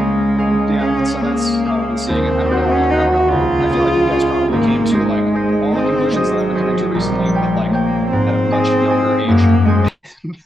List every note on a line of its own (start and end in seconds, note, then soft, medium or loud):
0.00 2.11 C#2 soft
0.00 0.80 G#3 medium
0.00 0.37 G#4 soft
0.00 0.37 C#5 soft
0.00 0.38 F5 soft
0.38 0.80 G#4 soft
0.38 0.80 C#5 soft
0.38 0.80 F5 soft
0.79 1.22 C#4 medium
0.79 1.21 G#4 soft
0.79 1.21 C#5 soft
0.79 1.22 F5 soft
1.21 2.09 A#3 medium
1.21 1.64 G#4 soft
1.21 1.65 C#5 soft
1.21 1.65 F5 soft
1.65 2.11 G#4 soft
1.65 2.11 C#5 soft
1.65 2.12 F5 soft
2.07 3.35 D#2 soft
2.07 2.73 C4 soft
2.51 2.92 F#4 soft
2.51 2.92 C5 soft
2.51 2.92 F#5 soft
2.71 2.92 C#4 medium
2.90 3.11 D#4 medium
2.90 3.35 F#4 soft
2.90 3.35 C5 soft
2.90 3.35 F#5 soft
3.12 3.30 F#4 soft
3.28 4.55 C#2 soft
3.28 4.50 F4 medium
3.70 4.10 G#4 soft
3.70 4.11 C#5 soft
3.70 4.11 F5 soft
4.11 4.93 G#4 soft
4.11 4.55 C#5 soft
4.11 4.55 F5 soft
4.51 6.97 G#1 soft
4.51 4.93 A#3 medium
4.92 5.76 G#3 medium
4.92 5.34 G#4 soft
4.92 5.34 C5 soft
4.92 5.35 D#5 soft
5.35 5.74 G#4 soft
5.35 5.75 C5 soft
5.35 5.75 D#5 soft
5.75 6.16 C4 medium
5.75 6.14 G#4 soft
5.75 6.15 C5 soft
5.75 6.15 D#5 soft
6.14 6.97 F#3 soft
6.14 6.54 G#4 soft
6.14 6.54 C5 soft
6.14 6.55 D#5 soft
6.55 6.97 G#4 soft
6.55 6.97 C5 soft
6.55 6.97 D#5 soft
6.95 8.16 A#1 soft
6.95 7.56 G3 medium
7.35 7.72 C#5 soft
7.35 7.73 G5 soft
7.54 7.75 G#3 soft
7.73 8.11 A#3 medium
7.73 8.15 C#5 soft
7.73 8.16 G5 soft
8.12 9.30 G#2 soft
8.12 9.24 C4 medium
8.51 8.88 G#4 soft
8.51 8.89 D#5 soft
8.51 8.89 G#5 soft
8.89 9.67 G#4 soft
8.89 9.88 D#5 soft
8.89 9.67 G#5 soft
9.27 9.88 F#2 soft
9.27 9.67 A#3 medium
9.66 9.88 G#3 medium
9.66 9.88 G#4 soft
9.66 9.88 C5 soft
9.66 9.88 G#5 soft